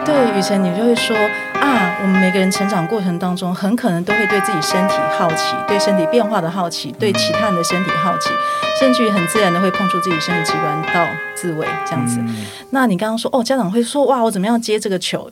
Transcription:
0.00 3.36 C3 soft
0.00 0.19 D3 soft
0.00 1.71 D4 medium
0.00 0.19 G4 medium
0.06 1.74 D#3 soft
0.06 1.21 G3 soft
0.13 1.61 G#3 soft
0.13 2.76 C4 medium
0.97 1.71 C5 medium
1.15 1.61 G#4 medium
1.55 1.82 G4 medium
1.55 2.61 G#5 soft
1.62 3.20 D#5 soft
1.62 1.82 G5 soft
1.69 3.43 C5 soft
1.69 3.29 D5 soft
1.76 2.14 G#4 medium
2.14 2.61 G#4 medium
2.55 4.16 G4 medium
4.10 4.36 G#4 medium
4.30 4.62 G4 medium
4.63 4.89 G4 soft
4.70 5.68 D#4 medium
4.89 5.29 G4 medium
5.29 7.33 G4 medium
5.68 6.30 D#4 medium
6.30 7.40 D4 medium
7.14 7.40 D#5 medium
7.34 7.88 D5 medium
7.70 9.16 C5 medium
7.89 8.25 D5 medium
8.25 8.68 D5 medium
8.62 8.87 D#5 medium
8.81 9.35 D5 medium
9.17 10.10 C5 medium
9.35 9.74 D5 medium
9.74 11.34 D5 medium
10.11 10.83 C5 medium
10.30 10.54 G#4 medium
10.48 10.93 G4 medium
10.83 12.55 C5 soft
10.87 11.61 G#4 medium
11.62 11.72 G#4 soft
11.66 12.99 G4 medium

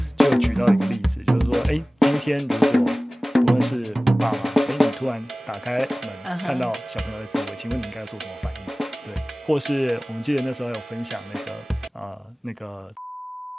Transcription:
0.20 snare loud
0.20 hi-hat pedal medium
0.32 high tom medium
0.44 kick medium
0.56 mid tom soft
0.67 mid tom medium
0.80 snare soft
0.91 hi-hat pedal medium
1.04 kick medium
1.28 floor tom medium
1.41 kick medium
1.52 snare medium
1.65 kick medium
1.65 hi-hat pedal medium
2.02 snare loud
2.14 snare soft
2.38 hi-hat pedal medium
2.50 snare medium
2.62 snare loud
2.74 high tom medium
2.86 snare medium
3.11 hi-hat pedal medium
3.23 snare soft
3.35 high tom medium
3.48 floor tom medium
3.60 snare medium
3.84 hi-hat pedal medium
3.95 floor tom medium
4.07 floor tom loud
4.20 snare soft
4.32 snare soft
4.44 snare soft
4.56 snare medium
4.56 hi-hat pedal medium
4.68 snare soft
4.80 snare loud
4.93 ride medium
5.30 hi-hat pedal soft
5.30 ride medium
5.54 ride soft
5.66 ride soft
5.79 snare soft
5.90 snare soft
5.90 ride soft
6.02 hi-hat pedal soft
6.02 ride medium
6.26 ride soft
6.39 ride medium
6.63 ride soft
6.74 hi-hat pedal medium
6.74 ride medium
6.98 kick soft
6.98 ride medium
7.34 snare medium
7.47 hi-hat pedal medium
7.47 ride medium
7.71 kick soft
7.71 ride soft
7.83 ride medium
8.07 ride soft
8.20 hi-hat pedal medium
8.20 ride medium
8.43 kick medium
8.55 ride soft
8.67 snare soft
8.80 snare soft
8.93 hi-hat pedal medium
8.93 ride medium
9.16 kick soft
9.16 ride soft
9.29 ride soft
9.65 hi-hat pedal medium
9.65 ride medium
9.89 ride soft
10.02 ride soft
10.38 hi-hat pedal soft
10.38 ride medium
10.74 ride medium
11.11 hi-hat pedal medium
11.11 ride medium
11.34 snare soft
11.47 ride soft
11.70 kick medium
11.83 hi-hat pedal medium
11.83 ride medium

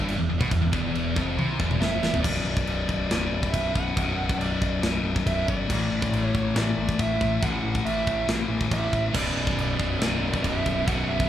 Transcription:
0.00 0.17 G1 medium
0.00 0.18 G2 loud
0.08 china medium
0.18 0.29 E1 medium
0.18 0.28 E2 medium
0.29 0.40 E1 medium
0.29 0.40 E2 medium
0.41 0.51 B1 loud
0.41 0.51 B2 loud
0.41 kick loud
0.51 0.60 E1 medium
0.51 0.60 E2 medium
0.51 kick loud
0.51 china medium
0.61 0.71 E1 medium
0.61 0.71 E2 medium
0.73 1.13 E1 medium
0.73 1.15 E2 loud
0.73 kick loud
0.95 china medium
1.16 1.36 F1 loud
1.16 1.37 F2 loud
1.16 kick loud
1.37 1.57 C2 medium
1.37 1.59 C3 loud
1.37 high tom medium
1.59 1.79 E1 loud
1.59 1.80 E2 loud
1.59 kick medium
1.71 mid tom medium
1.80 2.01 F1 loud
1.80 2.02 F2 loud
1.80 1.99 E5 medium
1.80 snare loud
2.01 2.13 E1 medium
2.01 2.13 E2 loud
2.01 2.21 E5 medium
2.01 snare loud
2.13 2.23 F1 medium
2.13 2.22 F2 loud
2.13 floor tom loud
2.21 2.41 B0 medium
2.21 3.09 B1 medium
2.21 3.10 F#2 loud
2.21 3.07 D5 medium
2.21 kick loud
2.21 crash loud
2.21 china medium
2.26 3.12 B2 loud
2.44 2.61 B0 medium
2.57 kick loud
2.66 2.83 B0 medium
2.66 china medium
2.89 3.05 B0 loud
2.89 kick medium
3.08 3.27 B0 loud
3.08 3.94 B1 medium
3.08 3.96 F#2 medium
3.08 3.50 D5 medium
3.08 snare loud
3.08 china medium
3.12 3.97 B2 medium
3.32 3.49 B0 loud
3.43 kick medium
3.51 3.70 B0 medium
3.51 3.72 E5 loud
3.51 kick loud
3.51 china medium
3.72 3.92 B0 medium
3.72 4.41 F#5 loud
3.72 kick medium
3.95 4.13 B0 loud
3.95 4.81 B1 loud
3.95 4.83 F#2 loud
3.95 4.83 B2 loud
3.95 kick loud
3.95 china medium
4.18 4.35 B0 medium
4.29 kick loud
4.39 4.56 B0 medium
4.39 4.80 D5 medium
4.39 china medium
4.61 4.78 B0 medium
4.61 kick medium
4.82 4.99 B0 medium
4.82 5.67 B1 medium
4.82 5.69 F#2 medium
4.82 5.70 B2 medium
4.82 snare loud
4.82 china medium
5.04 5.20 B0 medium
5.16 kick medium
5.26 5.43 B0 loud
5.26 5.49 E5 medium
5.26 kick medium
5.26 china medium
5.48 5.65 G1 medium
5.48 6.22 D5 medium
5.48 kick medium
5.68 5.86 A1 loud
5.68 6.54 A2 loud
5.68 6.56 E3 loud
5.68 6.57 A3 loud
5.68 kick loud
5.68 crash loud
5.68 china medium
5.91 6.08 A1 medium
6.02 kick loud
6.12 6.29 A1 loud
6.12 china medium
6.22 6.56 C#5 medium
6.35 6.51 A1 loud
6.35 kick medium
6.55 6.72 A1 loud
6.55 7.40 A2 medium
6.55 7.41 E3 medium
6.55 7.42 A3 loud
6.55 7.00 D5 loud
6.55 snare loud
6.55 china medium
6.77 6.94 A1 loud
6.89 kick medium
6.99 7.15 A1 loud
6.99 7.44 E5 loud
6.99 kick medium
6.99 china medium
7.21 7.37 A1 medium
7.21 kick loud
7.41 7.59 A1 loud
7.41 8.26 A2 medium
7.41 8.27 E3 loud
7.41 8.28 A3 loud
7.41 7.83 F#5 loud
7.41 kick loud
7.41 china medium
7.63 7.80 A1 medium
7.75 kick medium
7.85 8.02 A1 medium
7.85 8.26 E5 medium
7.85 china medium
8.07 8.23 A1 medium
8.07 kick medium
8.27 8.44 A1 loud
8.27 9.12 A2 medium
8.27 9.14 E3 medium
8.27 9.14 A3 medium
8.27 snare loud
8.27 china medium
8.48 8.65 A1 loud
8.61 kick medium
8.71 8.88 A1 loud
8.71 9.16 E5 medium
8.71 kick medium
8.71 china medium
8.93 9.09 A1 medium
8.93 kick medium
9.13 9.31 B0 medium
9.13 9.99 B1 loud
9.13 9.99 F#2 loud
9.13 10.03 B2 loud
9.13 9.99 D5 medium
9.13 kick loud
9.13 china medium
9.13 crash loud
9.35 9.51 B0 medium
9.47 kick loud
9.57 9.73 B0 medium
9.57 china medium
9.78 9.95 B0 loud
9.78 10.42 B1 medium
9.78 10.42 F#2 medium
9.78 10.42 B2 loud
9.78 kick medium
9.99 10.16 B0 loud
9.99 10.84 B1 medium
9.99 10.86 F#2 medium
9.99 10.87 B2 loud
9.99 10.43 D5 medium
9.99 snare loud
9.99 china medium
10.21 10.37 B0 loud
10.34 kick medium
10.43 10.60 B0 loud
10.43 10.85 B1 medium
10.43 10.86 F#2 medium
10.43 10.86 B2 medium
10.43 10.88 E5 loud
10.43 kick medium
10.43 china medium
10.66 10.82 B0 medium
10.66 kick loud
10.85 11.03 B0 loud
10.85 11.29 B1 loud
10.85 11.29 F#2 loud
10.85 11.29 B2 loud
10.85 11.09 F#5 loud
10.85 kick loud
10.85 china medium
11.07 11.24 B0 medium
11.07 11.28 E5 loud
11.20 kick loud

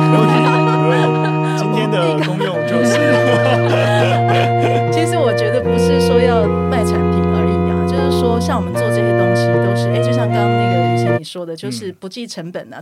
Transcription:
0.00 2.30 D#3 medium
0.00 2.18 F#4 medium
0.00 2.09 D#5 medium
0.00 2.18 A#5 medium
0.98 2.51 A#3 soft
0.98 2.51 F#4 medium
0.98 2.51 A#4 soft
2.53 5.60 A#2 medium
2.53 5.61 A#2 soft
2.53 4.06 F4 medium
2.53 4.06 A#4 medium
2.53 3.67 D5 medium
3.32 4.05 A#3 soft
3.32 4.06 F4 soft
3.32 4.06 A#4 soft
3.70 4.09 D#5 medium
4.09 5.61 F4 medium
4.09 5.61 A#4 medium
4.09 5.27 F5 medium
4.87 5.60 A#3 soft
4.87 5.61 F4 soft
4.87 5.61 A#4 medium
5.26 5.63 D5 medium
5.63 8.70 F2 medium
5.63 8.71 F2 medium
5.63 6.40 F4 medium
5.63 6.43 A#4 loud
5.63 6.40 B4 medium
6.41 7.16 B3 soft
6.41 8.58 F4 medium
6.41 7.16 F4 soft
6.41 8.36 G#4 medium
6.41 7.17 G#4 medium
6.41 8.75 B4 medium
7.97 8.70 B3 medium
7.97 8.71 F4 soft
7.97 8.71 G#4 medium
8.74 11.19 A#2 medium
8.74 9.99 F4 medium
8.74 10.28 A#4 medium
8.74 9.92 D5 medium
9.53 10.26 A#3 soft
9.53 10.26 F4 soft
9.53 10.26 A#4 medium
9.90 10.28 D#5 medium
10.29 11.03 F4 medium
10.29 11.05 A#4 medium
10.29 11.08 F5 loud
11.06 11.19 A#3 soft
11.06 11.19 F4 medium
11.06 11.19 F4 soft
11.06 11.19 A#4 medium
11.06 11.19 D5 medium

